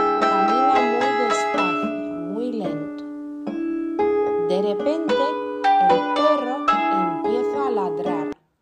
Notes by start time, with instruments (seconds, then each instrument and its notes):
Already playing: steel-string acoustic guitar E3 G#3 D4 E4 G#4, mandolin E5 G5
0.20 steel-string acoustic guitar G#3 E4, mandolin E5 G5
0.48 mandolin E5 G5
0.73 steel-string acoustic guitar G#4, mandolin G#4 E5
1.00 steel-string acoustic guitar B2, mandolin G#4 E5
1.30 mandolin G#4 E5
1.54 steel-string acoustic guitar D4
1.58 mandolin E5
1.82 steel-string acoustic guitar G#3
2.64 steel-string acoustic guitar E3 D4
3.47 steel-string acoustic guitar G#3 E4
3.99 steel-string acoustic guitar G#4
4.26 steel-string acoustic guitar B2
4.79 steel-string acoustic guitar D4
5.08 steel-string acoustic guitar G#3, mandolin B4
5.64 mandolin G4
5.89 steel-string acoustic guitar E3 D4, mandolin B4
6.16 mandolin D5
6.68 mandolin G#4 E5
6.72 steel-string acoustic guitar G#3 E4
7.24 steel-string acoustic guitar G#4
7.53 steel-string acoustic guitar B2
8.06 steel-string acoustic guitar D4